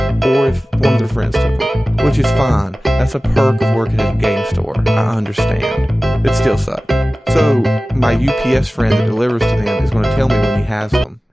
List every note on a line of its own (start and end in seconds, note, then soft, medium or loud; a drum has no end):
0.09 0.19 A1 loud
0.09 muted clean electric guitar stroke soft
0.22 0.32 A4 medium
0.22 0.33 B4 medium
0.22 0.34 E5 medium
0.33 0.49 A4 medium
0.33 0.47 B4 medium
0.33 0.46 E5 medium
0.47 0.56 F1 loud
0.47 muted clean electric guitar stroke medium
0.73 0.82 A1 medium
0.73 muted clean electric guitar stroke soft
0.83 1.04 A2 loud
0.83 1.03 A4 loud
0.83 0.97 B4 loud
0.83 0.96 E5 loud
0.97 muted clean electric guitar stroke medium
1.10 1.29 A1 medium
1.10 muted clean electric guitar stroke soft
1.23 muted clean electric guitar stroke medium
1.34 1.54 C2 loud
1.34 1.54 A4 medium
1.34 1.47 B4 medium
1.34 1.46 E5 loud
1.47 muted clean electric guitar stroke soft
1.60 1.80 A4 medium
1.60 1.73 B4 loud
1.60 1.72 E5 medium
1.74 1.83 A1 medium
1.74 muted clean electric guitar stroke medium
1.86 1.96 A1 loud
1.86 muted clean electric guitar stroke soft
1.99 2.08 G1 medium
1.99 2.08 G4 medium
1.99 2.10 C5 medium
1.99 2.10 E5 medium
2.10 2.39 A1 loud
2.10 muted clean electric guitar stroke soft
2.24 2.34 G4 medium
2.24 2.35 C5 medium
2.24 2.35 E5 medium
2.35 2.51 G4 medium
2.35 2.49 C5 medium
2.35 2.47 E5 medium
2.49 2.58 D2 loud
2.49 muted clean electric guitar stroke soft
2.74 muted clean electric guitar stroke soft
2.85 3.05 C2 loud
2.85 3.05 G4 loud
2.85 2.99 C5 medium
2.85 2.98 E5 loud
2.99 muted clean electric guitar stroke soft
3.12 muted clean electric guitar stroke soft
3.24 3.33 A1 loud
3.24 muted clean electric guitar stroke medium
3.36 3.55 A2 loud
3.36 3.56 G4 medium
3.36 3.49 C5 medium
3.36 3.48 E5 medium
3.50 muted clean electric guitar stroke soft
3.61 3.71 A2 loud
3.61 3.80 G4 medium
3.61 3.74 C5 medium
3.61 3.73 E5 medium
3.74 muted clean electric guitar stroke soft
3.86 3.97 A1 medium
3.86 muted clean electric guitar stroke soft
3.99 4.09 G1 loud
3.99 4.10 G4 medium
3.99 4.10 C5 medium
3.99 4.09 E5 medium
4.10 4.22 A1 medium
4.10 muted clean electric guitar stroke soft
4.24 4.35 A4 medium
4.24 4.36 B4 medium
4.24 4.36 E5 medium
4.36 4.52 A4 medium
4.36 4.49 B4 medium
4.36 4.48 E5 medium
4.49 4.60 F1 medium
4.49 muted clean electric guitar stroke medium
4.75 4.85 A1 loud
4.75 muted clean electric guitar stroke soft
4.86 5.07 A2 loud
4.86 5.06 A4 medium
4.86 5.01 B4 medium
4.86 5.00 E5 loud
5.01 muted clean electric guitar stroke soft
5.13 muted clean electric guitar stroke soft
5.26 muted clean electric guitar stroke medium
5.38 5.57 A1 loud
5.38 5.57 A4 medium
5.38 5.51 B4 medium
5.38 5.50 E5 loud
5.51 muted clean electric guitar stroke soft
5.62 5.83 A4 medium
5.62 5.76 B4 medium
5.62 5.75 E5 medium
5.76 5.86 C2 medium
5.76 muted clean electric guitar stroke soft
5.89 5.99 A1 medium
5.89 muted clean electric guitar stroke soft
6.02 6.11 G1 loud
6.02 6.13 G4 medium
6.02 6.14 C5 medium
6.02 6.15 E5 medium
6.15 6.43 A1 loud
6.15 muted clean electric guitar stroke soft
6.27 6.38 G4 medium
6.27 6.39 C5 medium
6.27 6.39 E5 medium
6.39 6.54 G4 medium
6.39 6.53 C5 medium
6.39 6.52 E5 medium
6.53 6.61 G1 loud
6.53 muted clean electric guitar stroke soft
6.78 muted clean electric guitar stroke soft
6.89 7.09 C2 medium
6.89 7.08 G4 medium
6.89 7.02 C5 medium
6.89 7.01 E5 medium
7.02 muted clean electric guitar stroke medium
7.14 muted clean electric guitar stroke soft
7.27 7.37 A1 loud
7.27 7.36 G4 medium
7.27 7.37 C5 medium
7.27 7.38 E5 medium
7.37 7.59 A2 loud
7.37 7.58 G4 medium
7.37 7.52 C5 medium
7.37 7.51 E5 loud
7.52 muted clean electric guitar stroke soft
7.65 7.75 A2 loud
7.65 7.84 G4 medium
7.65 7.77 C5 medium
7.65 7.77 E5 medium
7.78 muted clean electric guitar stroke medium
7.90 8.05 A1 medium
7.90 muted clean electric guitar stroke soft
8.03 8.15 G1 loud
8.03 8.14 G4 soft
8.03 8.15 C5 medium
8.03 8.14 E5 medium
8.14 8.25 A1 loud
8.14 muted clean electric guitar stroke soft
8.28 8.39 A4 medium
8.28 8.40 B4 medium
8.28 8.41 E5 medium
8.40 8.56 A4 medium
8.40 8.54 B4 medium
8.40 8.53 E5 medium
8.53 8.62 G1 loud
8.53 muted clean electric guitar stroke soft
8.79 8.88 A1 loud
8.79 muted clean electric guitar stroke soft
8.90 9.09 A2 medium
8.90 9.11 A4 medium
8.90 9.04 B4 medium
8.90 9.03 E5 loud
9.04 muted clean electric guitar stroke soft
9.16 muted clean electric guitar stroke soft
9.30 muted clean electric guitar stroke medium
9.41 9.60 A1 loud
9.41 9.60 A4 medium
9.41 9.54 B4 medium
9.41 9.53 E5 medium
9.54 muted clean electric guitar stroke soft
9.66 9.85 A4 medium
9.66 9.79 B4 medium
9.66 9.78 E5 medium
9.79 9.88 C2 medium
9.79 muted clean electric guitar stroke soft
9.92 10.06 A1 medium
9.92 muted clean electric guitar stroke soft
10.04 10.13 G1 loud
10.04 10.16 G4 medium
10.04 10.16 C5 medium
10.04 10.17 E5 medium
10.17 10.45 A1 loud
10.17 muted clean electric guitar stroke soft
10.30 10.41 G4 medium
10.30 10.42 C5 medium
10.30 10.42 E5 medium
10.42 10.57 G4 medium
10.42 10.56 C5 medium
10.42 10.55 E5 medium
10.55 10.64 G1 medium
10.55 muted clean electric guitar stroke soft
10.81 muted clean electric guitar stroke medium
10.92 11.04 C2 loud
10.92 11.04 G4 medium
10.92 11.04 C5 medium
10.92 11.04 E5 loud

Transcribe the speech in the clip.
or if one of their friends took them which is fine that's a perk of working at a game store i understand it still sucked so my UPS friend that delivers to them is going to tell me when he has them.